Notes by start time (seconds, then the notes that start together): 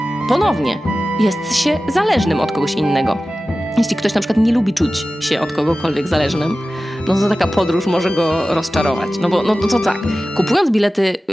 Already playing: D3 A3 F4 A4 D5 B5
0.20 C6, frame drum
0.41 A4 D5, frame drum
0.63 C6, frame drum
0.82 E3 G3 E4 G4 B4 B5, frame drum
1.26 E4 G4 B4
1.30 B5
1.51 frame drum
1.72 F3, frame drum
1.95 frame drum
2.13 G3 D4 B4, frame drum
2.18 G5
2.25 A5
2.31 G5
2.59 B4 B5
2.82 G5, frame drum
3.03 E3 B4 G5, frame drum
3.26 E5, frame drum
3.46 D3 D4 A4 E5, frame drum
3.89 D4 A4
3.94 D5
4.14 frame drum
4.37 frame drum
4.58 frame drum
4.79 D3 D4 A4 F6, frame drum
5.23 D4 A4 A6
5.47 frame drum
5.68 G6, frame drum
5.90 F6, frame drum
6.10 C3 E4 F4 C5 E6, frame drum
6.16 E4
6.33 D6
6.54 E4 C5 C6
6.64 D6
6.69 C6
6.78 frame drum
6.98 E4 F4 C5 E6, frame drum
7.03 E4
7.21 F4, frame drum
7.41 E3 E4 G4 B4 E6, frame drum
7.84 E4 G4 B4 G6
8.09 frame drum
8.30 F6, frame drum
8.52 E6, frame drum
8.72 G3 D4 G4 B4 D6, frame drum
8.95 C6
9.15 D4 G4 B4 B5
9.39 frame drum
9.60 G4 D6, frame drum
9.83 E6, frame drum
10.01 D3 A3 F4 B4 D5 F6, frame drum
10.09 A4